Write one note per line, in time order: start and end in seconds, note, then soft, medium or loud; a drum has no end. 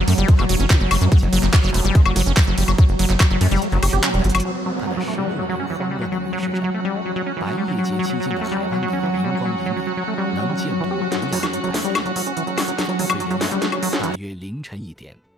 0.00 4.44 F#3 medium
0.08 0.14 F#2 loud
0.08 0.14 A3 medium
0.08 open hi-hat medium
0.08 ride medium
0.18 0.25 F#1 medium
0.18 0.30 G3 loud
0.18 closed hi-hat medium
0.28 0.35 A3 medium
0.28 kick loud
0.28 closed hi-hat medium
0.39 0.46 F#1 medium
0.39 0.45 F#3 medium
0.39 closed hi-hat soft
0.39 high woodblock soft
0.49 0.56 E1 loud
0.49 0.56 F#3 loud
0.49 open hi-hat loud
0.49 ride medium
0.60 0.66 F#1 medium
0.60 0.66 C#4 medium
0.60 closed hi-hat medium
0.70 0.76 E3 medium
0.70 kick loud
0.70 clap loud
0.70 closed hi-hat medium
0.81 0.87 F#1 medium
0.81 0.90 F#3 medium
0.81 closed hi-hat soft
0.91 0.98 F#1 loud
0.91 0.97 G3 medium
0.91 open hi-hat loud
0.91 ride medium
0.91 high woodblock medium
1.01 1.08 F#2 medium
1.01 1.05 F#3 medium
1.01 closed hi-hat medium
1.12 1.18 F#3 medium
1.12 kick loud
1.12 closed hi-hat medium
1.22 1.29 F#1 medium
1.22 closed hi-hat soft
1.33 1.39 F#1 loud
1.33 1.39 F#3 loud
1.33 open hi-hat loud
1.33 ride medium
1.43 1.50 F#1 loud
1.43 1.47 F#3 medium
1.43 clap soft
1.43 closed hi-hat medium
1.53 1.60 F#3 medium
1.53 kick loud
1.53 clap loud
1.53 closed hi-hat medium
1.53 high woodblock soft
1.64 1.71 F#1 medium
1.64 1.70 F#3 loud
1.64 closed hi-hat soft
1.74 1.81 E1 loud
1.74 1.80 A3 medium
1.74 open hi-hat medium
1.74 ride medium
1.85 1.91 F#1 medium
1.85 1.97 G3 loud
1.85 closed hi-hat medium
1.95 2.01 A3 medium
1.95 kick loud
1.95 closed hi-hat medium
2.05 2.12 F#1 medium
2.05 2.12 F#3 medium
2.05 closed hi-hat soft
2.05 high woodblock medium
2.16 2.23 F#1 loud
2.16 2.22 F#3 loud
2.16 open hi-hat loud
2.16 ride medium
2.26 2.33 F#1 medium
2.26 2.33 C#4 medium
2.26 closed hi-hat medium
2.37 2.43 E3 medium
2.37 kick loud
2.37 clap loud
2.37 closed hi-hat medium
2.47 2.54 F#1 medium
2.47 2.56 F#3 medium
2.47 closed hi-hat soft
2.58 2.64 F#1 loud
2.58 2.64 G3 medium
2.58 open hi-hat medium
2.58 ride medium
2.68 2.75 F#1 medium
2.68 2.72 F#3 medium
2.68 closed hi-hat medium
2.68 high woodblock soft
2.78 2.85 F#3 medium
2.78 kick loud
2.78 closed hi-hat medium
2.89 2.95 F#1 medium
2.89 closed hi-hat soft
2.99 3.06 F#1 loud
2.99 3.05 F#3 loud
2.99 open hi-hat loud
2.99 ride medium
3.10 3.16 F#1 medium
3.10 3.13 F#3 medium
3.10 clap soft
3.10 closed hi-hat medium
3.20 3.26 F#3 medium
3.20 kick loud
3.20 clap loud
3.20 closed hi-hat medium
3.20 high woodblock medium
3.31 3.37 F#1 medium
3.31 3.37 F#3 loud
3.31 closed hi-hat soft
3.41 3.48 F#2 loud
3.41 3.47 A3 medium
3.41 open hi-hat medium
3.41 ride medium
3.51 3.58 F#1 medium
3.51 3.63 G3 loud
3.51 closed hi-hat medium
3.62 3.68 A3 medium
3.62 closed hi-hat medium
3.72 3.79 F#1 medium
3.72 3.78 F#3 medium
3.72 closed hi-hat soft
3.83 3.89 F#1 loud
3.83 3.86 G4 medium
3.83 open hi-hat loud
3.83 ride medium
3.83 high woodblock soft
3.93 4.00 F#1 medium
3.93 4.02 G4 loud
3.93 closed hi-hat medium
4.03 4.10 C#4 medium
4.03 clap loud
4.03 closed hi-hat medium
4.14 4.21 E1 medium
4.14 4.26 G3 medium
4.14 closed hi-hat soft
4.24 4.31 G1 loud
4.24 4.28 F#3 medium
4.24 closed hi-hat medium
4.29 closed hi-hat medium
4.35 4.41 G1 medium
4.35 4.44 F#3 medium
4.35 closed hi-hat medium
4.35 high woodblock medium
4.40 closed hi-hat medium
4.45 11.11 F#3 medium
4.45 4.51 F#3 medium
4.45 14.15 C#4 medium
4.45 downlifter medium
4.66 4.72 F#3 loud
4.76 4.80 F#3 medium
4.82 14.15 F#5 medium
4.87 4.93 F#3 medium
4.97 5.03 F#3 loud
5.05 5.14 A3 medium
5.05 14.15 F#4 medium
5.18 5.30 G3 medium
5.28 5.35 A3 medium
5.39 5.45 F#3 medium
5.49 5.55 F#3 loud
5.60 5.66 C#4 medium
5.70 5.76 E3 medium
5.80 5.90 F#3 medium
5.91 5.97 G3 medium
6.01 6.05 F#3 medium
6.12 6.18 F#3 medium
6.33 6.39 F#3 loud
6.43 6.47 F#3 medium
6.53 6.60 F#3 medium
6.64 6.70 F#3 loud
6.74 6.80 A3 medium
6.85 6.97 G3 loud
6.95 7.01 A3 medium
7.06 7.12 F#3 medium
7.16 7.22 F#3 loud
7.26 7.33 C#4 medium
7.37 7.43 E3 medium
7.47 7.56 F#3 medium
7.58 7.64 G3 medium
7.68 7.72 F#3 medium
7.78 7.85 F#3 medium
7.99 8.05 F#3 loud
8.10 8.13 F#3 medium
8.20 8.26 F#3 medium
8.31 8.37 F#3 loud
8.41 8.47 A3 medium
8.51 8.63 G3 loud
8.62 8.68 A3 medium
8.72 8.78 F#3 medium
8.83 8.89 F#3 loud
8.93 8.99 C#4 medium
9.03 9.10 E3 medium
9.14 9.23 F#3 medium
9.24 9.30 G3 medium
9.35 9.38 F#3 medium
9.45 9.51 F#3 medium
9.66 9.72 F#3 loud
9.76 9.80 F#3 medium
9.87 9.93 F#3 medium
9.97 10.03 F#3 loud
10.08 10.14 A3 medium
10.18 10.30 G3 loud
10.28 10.35 A3 medium
10.39 10.45 F#3 medium
10.49 10.53 G3 medium
10.60 10.72 F#3 medium
10.70 10.74 F#4 medium
10.81 10.84 E3 loud
10.91 11.00 G4 loud
11.01 11.08 F#3 medium
11.12 14.15 F#3 medium
11.12 11.18 F#3 medium
11.12 snare soft
11.12 closed hi-hat medium
11.22 11.29 F#1 medium
11.22 closed hi-hat soft
11.33 11.39 F#1 loud
11.33 11.39 F#3 loud
11.33 open hi-hat loud
11.43 11.50 F#1 medium
11.43 11.47 F#3 medium
11.43 snare soft
11.43 closed hi-hat medium
11.43 high woodblock soft
11.53 11.60 F#3 medium
11.53 closed hi-hat medium
11.64 11.70 F#1 medium
11.64 11.70 F#3 loud
11.64 closed hi-hat soft
11.74 11.81 E1 loud
11.74 11.80 A3 medium
11.74 snare medium
11.74 open hi-hat medium
11.85 11.91 F#1 medium
11.85 11.97 G3 loud
11.85 closed hi-hat medium
11.95 12.01 A3 medium
11.95 snare medium
11.95 closed hi-hat medium
11.95 high woodblock medium
12.06 12.12 F#1 medium
12.06 12.12 F#3 medium
12.06 closed hi-hat soft
12.16 12.23 F#1 loud
12.16 12.22 F#3 loud
12.16 open hi-hat loud
12.26 12.33 F#1 medium
12.26 12.33 C#4 medium
12.26 closed hi-hat medium
12.37 12.43 E3 medium
12.37 closed hi-hat medium
12.47 12.54 F#1 medium
12.47 12.56 F#3 medium
12.47 closed hi-hat soft
12.58 12.64 F#1 medium
12.58 12.64 G3 medium
12.58 snare medium
12.58 open hi-hat loud
12.58 high woodblock soft
12.68 12.75 F#1 medium
12.68 12.72 F#3 medium
12.68 closed hi-hat medium
12.78 12.85 F#3 medium
12.78 snare medium
12.78 closed hi-hat medium
12.89 12.95 F#1 medium
12.89 closed hi-hat soft
12.99 13.06 F#1 medium
12.99 13.05 F#3 loud
12.99 open hi-hat loud
13.10 13.16 F#1 loud
13.10 13.13 F#3 medium
13.10 closed hi-hat soft
13.10 high woodblock medium
13.20 13.26 F#3 medium
13.20 closed hi-hat medium
13.30 13.37 F#1 medium
13.30 13.37 F#3 loud
13.30 closed hi-hat soft
13.41 13.48 F#2 loud
13.41 13.47 A3 medium
13.41 snare medium
13.41 open hi-hat medium
13.51 13.58 F#1 medium
13.51 13.63 G3 loud
13.51 closed hi-hat medium
13.62 13.68 A3 medium
13.62 snare medium
13.62 closed hi-hat medium
13.72 13.79 F#1 medium
13.72 13.78 F#3 medium
13.72 closed hi-hat soft
13.72 high woodblock soft
13.83 13.89 E1 loud
13.83 13.89 F#3 loud
13.83 open hi-hat loud
13.93 14.00 F#1 medium
13.93 13.99 C#4 medium
13.93 snare medium
13.93 closed hi-hat medium
14.03 14.10 E3 medium
14.03 closed hi-hat medium